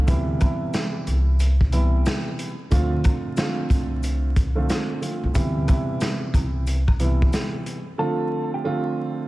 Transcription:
0.07 upright bass D2, grand piano C3 E3 G3 B3 E4, kick, closed hi-hat, maracas
0.39 grand piano C3 E3 G3 B3 E4, kick, closed hi-hat, high woodblock, maracas
0.73 snare, closed hi-hat, maracas
1.07 upright bass C2, closed hi-hat, maracas
1.40 closed hi-hat, maracas
1.61 kick
1.72 grand piano C3 E3 G3 B3 E4, closed hi-hat, maracas
2.06 snare, closed hi-hat, maracas
2.39 closed hi-hat, maracas
2.70 upright bass D2, grand piano D3 F3 A3 C4 F4, kick, closed hi-hat, maracas
3.04 kick, closed hi-hat, high woodblock, maracas
3.37 grand piano D3 F3 A3 C4 F4, snare, closed hi-hat, maracas
3.70 upright bass C2, kick, closed hi-hat, maracas
4.03 closed hi-hat, maracas
4.36 kick, closed hi-hat, maracas
4.55 grand piano D3 F3 A3 C4 F4
4.69 snare, closed hi-hat, maracas
5.00 grand piano D3 F3 A3 C4 F4, closed hi-hat, maracas
5.24 upright bass C2
5.34 upright bass D2, grand piano C3 E3 G3 B3 E4, kick, closed hi-hat, maracas
5.67 grand piano C3 E3 G3 B3 E4, kick, closed hi-hat, high woodblock, maracas
6.01 snare, closed hi-hat, maracas
6.34 upright bass C2, kick, closed hi-hat, high woodblock, maracas
6.67 closed hi-hat, maracas
6.88 kick, high woodblock
7.00 grand piano C3 E3 G3 B3 E4, closed hi-hat, maracas
7.22 kick
7.33 snare, closed hi-hat, maracas
7.66 closed hi-hat, maracas
7.98 grand piano D3 F3 A3 C4 F4, clean electric guitar A4 A5
8.54 clean electric guitar G4 G5
8.64 grand piano D3 F3 A3 C4 F4

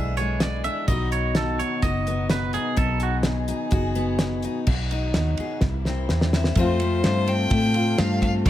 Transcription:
Already playing: fingered electric bass B1, steel-string acoustic guitar B2 G#3 D4 G#4, string section D3 E3 G#3 B3 E4, clean electric guitar E5
0.17 steel-string acoustic guitar G#3, clean electric guitar C#5, closed hi-hat
0.40 steel-string acoustic guitar E3, clean electric guitar D5, snare, closed hi-hat
0.64 steel-string acoustic guitar D4, clean electric guitar E5, closed hi-hat
0.88 fingered electric bass B1, steel-string acoustic guitar B2 D#3 B3 D#4 F#4, string section B2 D#3 F#3 D#4 F#4, clean electric guitar D#5, kick, closed hi-hat
1.12 clean electric guitar C#5, closed hi-hat
1.35 steel-string acoustic guitar D#3, clean electric guitar A4, snare, closed hi-hat
1.59 steel-string acoustic guitar D#4, clean electric guitar C#5, closed hi-hat
1.82 fingered electric bass F#1, steel-string acoustic guitar F#2 F#4, clean electric guitar D#5, kick, closed hi-hat
2.07 steel-string acoustic guitar B3, closed hi-hat
2.30 steel-string acoustic guitar D#3, clean electric guitar B4, snare, closed hi-hat
2.53 steel-string acoustic guitar D#4, clean electric guitar G#4, closed hi-hat
2.77 fingered electric bass B1, steel-string acoustic guitar B2 B3, string section G#4, clean electric guitar A4, kick, closed hi-hat
3.00 clean electric guitar F#4, closed hi-hat
3.23 steel-string acoustic guitar D#3, snare, closed hi-hat
3.48 steel-string acoustic guitar D#4, closed hi-hat
3.71 fingered electric bass F#1, steel-string acoustic guitar F#2 F#4, kick, closed hi-hat
3.95 steel-string acoustic guitar B3, closed hi-hat
4.19 steel-string acoustic guitar D#3, snare, closed hi-hat
4.42 steel-string acoustic guitar D#4, closed hi-hat
4.67 fingered electric bass B1, string section B2 D#3 F#3 D#4 F#4, steel-string acoustic guitar B2, kick, crash
4.91 steel-string acoustic guitar D#4, ride
5.14 fingered electric bass D#2, steel-string acoustic guitar D#3, snare, ride
5.37 steel-string acoustic guitar G#4, muted fingered electric bass stroke, ride
5.61 fingered electric bass C2, steel-string acoustic guitar C3, string section C3 E3 G3 A#3 E4, kick, snare
5.85 steel-string acoustic guitar C4, snare
6.09 fingered electric bass E2, steel-string acoustic guitar E3, snare
6.21 snare
6.33 steel-string acoustic guitar E4, snare
6.44 snare
6.55 fingered electric bass F2, steel-string acoustic guitar F2 F3 A3 C4, string section C3 A3 F4 A4, fiddle C5, kick, ride
6.60 steel-string acoustic guitar F4
6.80 steel-string acoustic guitar A3, ride
7.04 fingered electric bass G2, steel-string acoustic guitar F3, snare, ride
7.27 steel-string acoustic guitar C4, fiddle G5, ride
7.50 fingered electric bass A2, steel-string acoustic guitar C3 A3, kick, ride
7.74 steel-string acoustic guitar F4, ride
7.98 fingered electric bass G2, steel-string acoustic guitar F3 C4, fiddle F5, snare, ride
8.22 fiddle F5, kick, ride
8.45 fingered electric bass F2, steel-string acoustic guitar F2, fiddle D5, kick, ride

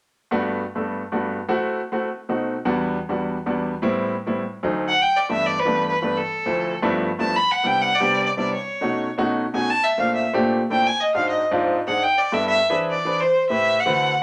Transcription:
0.31 grand piano G2 A3 B3 D4 F#4
0.75 grand piano G2 A3 B3 D4 A4
1.12 grand piano G2 A3 B3 D4 F#4
1.49 grand piano A3 C4 E4 F#4
1.92 grand piano A3 C4 E4 F#4
2.29 grand piano B2 A3 C4 D#4 F#4
2.65 grand piano E2 G3 B3 D4 F#4
3.09 grand piano E2 G3 B3 D4 F#4
3.46 grand piano E2 G3 B3 D4 F#4
3.82 grand piano A2 G3 B3 C4 E4
4.26 grand piano A2 G3 B3 C4 E4
4.63 grand piano D2 F#3 A3 C4 D#4
4.88 violin F#5
5.02 violin G5
5.17 violin D5
5.29 grand piano G2 E3 A3 B3 D4, violin E5
5.46 violin D5
5.60 violin B4
5.65 grand piano G2 E3 A3 B3 D4
5.89 violin B4
6.02 grand piano G2 E3 A3 B3 D4, violin B4
6.17 violin A4
6.46 grand piano D2 F3 A3 C4 E4
6.82 grand piano G2 F3 A3 B3 D4 E4
7.18 grand piano G2 F3 A3 B3 D4 E4, violin A5
7.36 violin B5
7.51 violin F#5
7.63 grand piano C3 G3 B3 D4 E4, violin G5
7.81 violin F#5
7.95 violin D5
8.00 grand piano C3 G3 B3 D4 G4
8.26 violin D5
8.37 grand piano C3 G3 B3 D4 E4, violin D5
8.55 violin C#5
8.81 grand piano B2 A3 C#4 D#4 F#4
9.18 grand piano B2 A3 C#4 D#4 F#4
9.54 grand piano B2 A3 C#4 D#4 F#4, violin G#5
9.70 violin A5
9.84 violin E5
9.98 grand piano A#2 A3 C4 D4 F4, violin F5
10.15 violin E5
10.33 grand piano A#2 A3 C4 D4 G4
10.70 grand piano A#2 A3 C4 D4 E4, violin G5
10.87 violin G#5
11.01 violin D#5
11.14 grand piano G#2 C4 D4 D#4 F#4, violin F5
11.30 violin D#5
11.51 grand piano G#2 C4 D4 D#4 F4
11.87 grand piano G#2 C4 D4 D#4 G#4, violin F#5
12.03 violin G5
12.18 violin D5
12.32 grand piano G2 B3 D4 E4 A4, violin E5
12.47 violin E5
12.69 grand piano E3 C4 D4 G#4 B4
12.91 violin D5
13.05 grand piano E3 C4 D4 G#4 B4
13.21 violin C5
13.50 grand piano A2 C4 E4 G4 B4, violin E5
13.80 violin F#5
13.86 grand piano D3 A3 C4 E4 F#4 B4

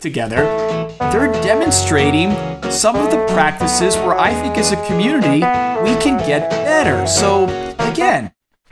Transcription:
0.36 upright bass A1, steel-string acoustic guitar B2 E3 A3 E4 A4, bassoon A3, kick, open hi-hat
0.57 snare
0.68 steel-string acoustic guitar B2 E3 A3 E4 A4, closed hi-hat
0.89 open hi-hat
1.00 upright bass E1, steel-string acoustic guitar B2 E3 A3 E4 A4, bassoon B3, kick, open hi-hat
1.19 bassoon A3
1.33 steel-string acoustic guitar B2 E3 A3 E4 A4, cross-stick, closed hi-hat
1.50 bassoon A3, open hi-hat
1.63 upright bass F#1, steel-string acoustic guitar C#3 E3 A#3 C#4 F#4, bassoon F#3, kick, open hi-hat
1.98 steel-string acoustic guitar C#3 E3 A#3 C#4 F#4, closed hi-hat
2.18 open hi-hat
2.30 upright bass C#2, steel-string acoustic guitar C#3 E3 A#3 C#4 F#4, kick, open hi-hat
2.62 steel-string acoustic guitar C#3 E3 A#3 C#4 F#4, cross-stick, closed hi-hat
2.82 open hi-hat
2.94 upright bass B1, steel-string acoustic guitar B2 F#3 A3 D#4 F#4, bassoon A3, kick, open hi-hat
3.27 steel-string acoustic guitar B2 F#3 A3 D#4 F#4, closed hi-hat
3.47 open hi-hat
3.60 upright bass C#2, steel-string acoustic guitar B2 F#3 A3 D#4 F#4, bassoon B3, kick, open hi-hat
3.81 bassoon A3
3.92 upright bass D#2, steel-string acoustic guitar B2 F#3 A3 D#4 F#4, cross-stick, closed hi-hat
4.12 bassoon F#3
4.24 upright bass E2, steel-string acoustic guitar E3 B3 D4 G#4, bassoon G#3, kick, open hi-hat
4.56 steel-string acoustic guitar E3 B3 D4 G#4, closed hi-hat
4.77 open hi-hat
4.89 steel-string acoustic guitar E3 B3 D4 G#4, kick, open hi-hat
5.21 steel-string acoustic guitar E3 B3 D4 G#4, bassoon G#3, cross-stick, closed hi-hat
5.42 bassoon B3
5.53 upright bass A1, steel-string acoustic guitar B2 E3 A3 E4 A4, kick, open hi-hat
5.75 bassoon A3
5.85 upright bass B1, steel-string acoustic guitar B2 E3 A3 E4 A4, snare, closed hi-hat
6.06 bassoon F#3
6.18 upright bass A1, steel-string acoustic guitar B2 E3 A3 E4 A4, bassoon E3, kick, open hi-hat
6.41 bassoon E3
6.50 upright bass G#1, steel-string acoustic guitar B2 E3 A3 E4 A4, snare, closed hi-hat
6.71 bassoon F#3, open hi-hat
6.83 upright bass F#1, steel-string acoustic guitar C#3 E3 A#3 C#4 F#4, kick, open hi-hat
7.04 bassoon E3
7.15 steel-string acoustic guitar C#3 E3 A#3 C#4 F#4, bassoon F#3, snare, closed hi-hat
7.35 open hi-hat
7.47 upright bass C#2, steel-string acoustic guitar C#3 E3 A#3 C#4 F#4, kick, open hi-hat
7.79 steel-string acoustic guitar C#3 E3 A#3 C#4 F#4, bassoon A#3, snare, closed hi-hat
8.00 bassoon B3, open hi-hat

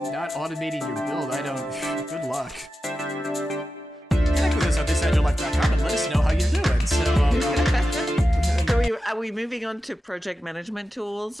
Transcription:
Already playing: analog synth pad A5
0.05 flute E5, shaker
0.30 shaker
0.45 shaker
0.55 flute E5, shaker
0.71 shaker
0.81 analog polysynth D4 G4 C5 E5, shaker
0.96 analog polysynth D4 G4 C5 G5, flute E5, shaker
1.07 shaker
1.22 shaker
1.31 analog polysynth D4 G4 C5 E5, shaker
1.46 shaker
1.57 shaker
1.72 flute E5, shaker
1.82 analog polysynth D4 G4 C5 E5, shaker
1.97 shaker
2.08 flute E5, shaker
2.23 shaker
2.33 shaker
2.49 shaker
2.59 shaker
2.73 shaker
2.84 analog polysynth D4 G4 C5 E5, shaker
2.99 analog polysynth D4 G4 C5 E5, shaker
3.09 shaker
3.24 analog polysynth D4 G4 C5 E5, flute D5, shaker
3.35 shaker
3.50 analog polysynth D4 G4 C5 G5, shaker
4.11 analog synth bass D2, analog polysynth D4 F4 A4 C5 E5, flute D5, kick, shaker
4.26 closed hi-hat
4.36 open hi-hat, shaker
4.51 finger snap, closed hi-hat, shaker
4.62 analog synth bass D2, flute D5, kick, clap, shaker
4.77 finger snap, closed hi-hat, shaker
4.87 analog synth bass D2, analog polysynth D4 F4 A4 C5 E5, open hi-hat, shaker
5.02 analog synth bass D2, analog polysynth D4 F4 A4 C5 F5, flute D5, closed hi-hat, shaker
5.13 kick, shaker
5.28 closed hi-hat, shaker
5.38 analog polysynth D4 F4 A4 C5 E5, open hi-hat, shaker
5.53 analog synth bass D2, closed hi-hat, shaker
5.63 kick, clap, shaker
5.79 flute E5, closed hi-hat, shaker
5.89 analog polysynth D4 F4 A4 C5 E5, open hi-hat, shaker
6.03 closed hi-hat, shaker
6.15 analog synth bass D2, flute D5, kick, shaker
6.29 finger snap, closed hi-hat
6.40 open hi-hat, shaker
6.54 finger snap, closed hi-hat, shaker
6.65 analog synth bass D2, kick, clap, shaker
6.80 finger snap, closed hi-hat, shaker
6.91 analog synth bass D2, analog polysynth D4 F4 A4 C5 E5, open hi-hat, shaker
7.06 analog synth bass D2, analog polysynth D4 F4 A4 C5 E5, closed hi-hat, shaker
7.16 kick, shaker
7.31 analog polysynth D4 F4 A4 C5 E5, flute A4, closed hi-hat, shaker
7.41 clap, open hi-hat, shaker
7.56 analog synth bass D2, analog polysynth D4 F4 A4 C5 F5, closed hi-hat, shaker
7.67 kick, clap, shaker
7.82 closed hi-hat, shaker
7.92 analog polysynth D4 F4 A4 C5 E5, open hi-hat, shaker
8.07 analog polysynth D4 F4 A4 C5 F5, closed hi-hat, shaker
8.18 analog synth bass D2, flute F5, kick, shaker
8.33 closed hi-hat
8.43 open hi-hat, shaker
8.58 finger snap, closed hi-hat, shaker
8.69 analog synth bass D2, flute F5, kick, clap, shaker
8.84 finger snap, closed hi-hat, shaker

